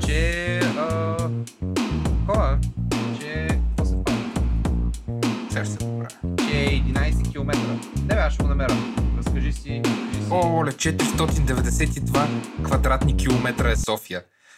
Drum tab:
CC |x---------------|----------------|----------------|----------------|
HH |x-x-x-x-x-x-x-x-|x-x-x-x-x-x-x-x-|x-x-x-x-x-x-x-x-|x-x-x-xxx-x-x-x-|
SD |----o-------o---|----o-------o---|----o-------o---|----o-------o---|
BD |o-------------o-|o-------o-o---o-|o-------------o-|o-------o-o---o-|

CC |----------------|----------------|
HH |x-x-x-x-x-x-x-x-|x-x-x-x-x-x-x-x-|
SD |----o-------o---|----o-------o---|
BD |o-------------o-|o-------o-o---o-|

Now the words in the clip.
че... А, такова е, че... Какво се пада? Сега ще се поправя. Че е 11 км. Не бе, аз ще го намеря. Разкажи си... Кажи си... О, оле, 492 квадратни километра е София.